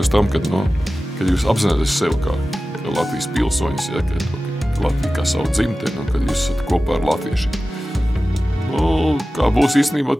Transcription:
Already playing: C#3 D#3 F3 A#3 C#4 F4 A#4 C#5 D#5
0.03 C#2, kick, closed hi-hat
0.45 closed hi-hat
0.66 D#2, kick
0.86 snare, closed hi-hat
1.28 C#2, kick, closed hi-hat
1.42 closed hi-hat
1.49 C#3
1.56 closed hi-hat
1.70 kick, closed hi-hat
2.11 C#2 C#3 F3 C#4 A#4 D#5, kick, closed hi-hat
2.53 G#5, snare, closed hi-hat
2.75 cross-stick
2.95 F#5, open hi-hat
3.35 C#2 C#3 B3 C#4 F4 B4 A#5, kick, closed hi-hat
3.40 D#5
3.78 G#5, closed hi-hat
3.99 F2, kick
4.20 snare, closed hi-hat
4.61 G#2 F5, kick, closed hi-hat
4.75 closed hi-hat
4.82 C#3, kick
4.89 closed hi-hat
5.03 D#2 D#5, closed hi-hat
5.45 C#2 C#5, kick, closed hi-hat
5.86 snare, closed hi-hat
6.07 kick, cross-stick
6.28 F1 C#5, open hi-hat
6.68 F#1 D#3 F#3 A3 C#4 F#4 G#4 A4, kick, closed hi-hat
6.73 D#5
7.11 closed hi-hat
7.32 F#1, kick
7.53 snare, closed hi-hat
7.95 A1, kick, closed hi-hat
8.15 F#2, kick
8.36 kick, closed hi-hat
8.78 D#2, kick, closed hi-hat
9.20 G#5, snare, closed hi-hat
9.40 kick
9.62 F#5, open hi-hat
9.83 cross-stick

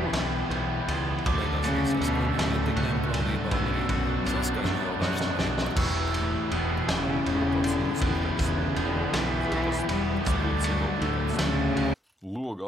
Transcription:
Already playing: E2 E3 G3 B3 E4 G4 G6
0.12 B1 E3 G3 B3 E4 G4, snare, ride
0.49 B1 E3 G3 B3 E4 G4 G6, ride
0.87 C#2 G3 B3 E4, ride
1.25 D2 D3 F#3 A3 D4 F#4 D6, kick, ride
1.63 C#3 F#3 A3 D4 F#4, ride
2.00 D2 B2 D3 F#3 A3 D4 F#4 E6, ride
2.38 D2 A2 D3 F#3 A3 D4 F#4, snare, ride
2.75 C#2 D3 F#3 A3 D4 F#4 F#6, ride
3.13 G2 F#3 A3 D4, ride
3.51 B1 F#2 B2 F#3 B3 D4 F#4 E6, kick, ride
3.89 B1 F#3 B3 D4 F#4, kick, ride
4.26 B1 B2 F#3 B3 D4 F#4 F#6, ride
4.64 F#2 B2 F#3 A3 B3 D4 F#4, snare
5.01 F#2 B2 F#3 B3 D4 F#4 F#6, snare
5.21 snare
5.38 B1 F#3 B3 D4, snare
5.58 snare
5.75 E1 E2 E3 G3 B3 E4 G4 E6, kick, crash
6.13 A2 G3 B3 E4, ride
6.51 E1 B2 E3 G3 B3 E4 G4 F#6, ride
6.88 E1 C#3 E3 G3 B3 E4 G4, snare, ride
7.25 E1 C#3 E3 G3 B3 E4 G4 G6, ride
7.63 D3 G3 B3 E4, ride
8.00 E1 E2 E3 G3 B3 E4 G4 F#6, kick, ride
8.38 E1 C#3 G3 B3 E4, kick, ride
8.76 E1 D3 E3 G3 B3 E4 G4 G6, ride
9.13 B1 E3 G3 B3 E4 G4, snare, ride
9.51 B1 E3 G3 B3 E4 G4 G6, ride
9.88 E1 G3 B3 E4, ride
10.26 D2 D3 F#3 A3 D4 F#4 D6, kick, ride
10.63 G2 F#3 A3 D4 F#4, ride
11.01 D2 A2 D3 F#3 A3 D4 F#4 E6, ride
11.38 D2 C#3 D3 F#3 A3 D4 F#4, snare, ride
11.76 D2 D3 F#3 A3 D4 F#4 F#6, ride

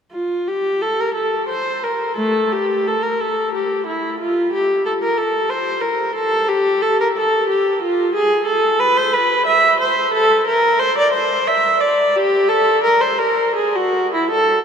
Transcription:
0.12 F4
0.48 G4
0.82 A4
1.00 A#4
1.14 A4
1.48 C5
1.83 A#4
2.16 A3 A4
2.52 G4
2.87 A4
3.03 A#4
3.20 A4
3.54 G4
3.86 E4
4.20 F4
4.53 G4
4.86 A4
5.03 A#4
5.18 A4
5.50 C5
5.81 A#4
6.15 A4
6.48 G4
6.82 A4
7.01 A#4
7.17 A4
7.49 G4
7.82 F4
8.14 G#4
8.46 A4
8.80 B4
8.97 C5
9.13 B4
9.46 E5
9.79 C5
10.14 A4
10.47 A#4
10.79 C5
10.98 D5
11.13 C5
11.47 E5
11.81 D5
12.16 G4
12.49 A4
12.83 A#4
13.01 C5
13.18 A#4
13.55 G#4
13.76 F#4
14.14 E4
14.30 A4

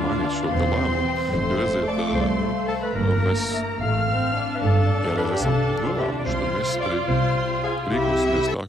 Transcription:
Already playing: D2 D3 B3 D4 F4 F5
0.09 B4
0.23 F4 F5
0.37 F5
0.51 E1 E2 E3 C4 C5 C6
0.65 G3
0.79 G4
0.94 C5
1.07 G4 G5
1.20 G5
1.32 F1 F2 F3 A3 C5 C6
1.48 F4
1.75 A4
1.87 D5 F5 A5 D6
2.02 C6
2.13 C2 C5 A5 C6
2.21 D5
2.28 C5 C6
2.42 F5
2.55 C5
2.68 F4 A4 A5
2.80 A3 B4 B5
2.95 G1 G2 A#3 A#4 A#5
3.09 A#3
3.23 E4
3.38 E5
3.52 A#4 E5
3.67 E5
3.80 A1 A2 A3 F5 F6
3.94 C4
4.09 C4 F4
4.23 C5
4.35 D4 F4 F5
4.49 F5
4.56 B4
4.62 G1 G2 A4 A5
4.76 B3
4.90 F4
5.17 B4 F5 B5
5.30 G4 F5 G5
5.43 C2 C3 A4 A5
5.58 C4
5.72 E4
5.86 F4 C5 F5
5.98 E4 G4 E5 G5
6.13 E5
6.19 D5
6.26 C2 C3 F4 C5 C6
6.40 C4
6.54 F4
6.68 A4
6.80 C5 D5 F5 D6
6.95 F5
7.08 C2 C3 C5 C6
7.22 C4
7.36 F4
7.49 G#4
7.63 G#4 C5 F5 G#5
7.77 F5
7.90 C2 C3 E4 G4 E5 G5
8.20 E4
8.34 G4
8.48 A4 C5 A5

